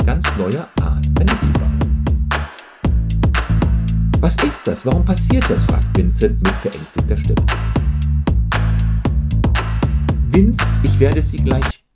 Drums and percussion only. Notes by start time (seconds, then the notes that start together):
0.00 kick, closed hi-hat
0.26 clap, closed hi-hat
0.52 closed hi-hat
0.78 kick, closed hi-hat
1.03 closed hi-hat
1.16 kick
1.29 clap, closed hi-hat
1.55 kick, closed hi-hat
1.81 kick, closed hi-hat
2.07 kick, closed hi-hat
2.32 clap, closed hi-hat
2.59 closed hi-hat
2.85 kick, closed hi-hat
3.10 closed hi-hat
3.23 kick
3.36 clap, closed hi-hat
3.62 kick, closed hi-hat
3.88 closed hi-hat
4.14 kick, closed hi-hat
4.39 clap, closed hi-hat
4.66 closed hi-hat
4.91 kick, closed hi-hat
5.17 closed hi-hat
5.30 kick, closed hi-hat
5.43 clap, closed hi-hat
5.69 kick, closed hi-hat
5.82 closed hi-hat
5.95 kick, closed hi-hat
6.21 closed hi-hat
6.46 clap, closed hi-hat
6.72 open hi-hat
6.98 kick, closed hi-hat
7.24 closed hi-hat
7.37 kick
7.50 clap, closed hi-hat
7.76 kick, closed hi-hat
8.02 closed hi-hat
8.27 kick, closed hi-hat
8.53 clap, closed hi-hat
8.79 closed hi-hat
9.05 kick, closed hi-hat
9.31 closed hi-hat
9.44 kick
9.57 clap, closed hi-hat
9.83 kick, closed hi-hat
10.09 kick, closed hi-hat
10.34 kick, closed hi-hat
10.60 clap, closed hi-hat
10.86 closed hi-hat
11.12 kick, closed hi-hat
11.38 closed hi-hat
11.51 kick
11.64 clap, closed hi-hat